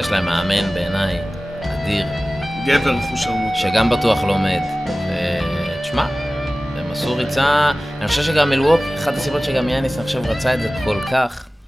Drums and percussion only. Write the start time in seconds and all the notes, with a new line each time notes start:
0.33 snare
0.56 snare, crash
1.11 kick
1.64 kick, crash
2.18 kick
2.71 snare, crash
3.01 snare
3.79 kick, crash
4.62 snare
4.86 snare, crash
5.40 kick
5.93 kick, crash
6.47 kick
7.01 snare, crash
8.08 kick, crash
9.16 snare, crash
9.70 kick
10.24 kick, crash
10.77 kick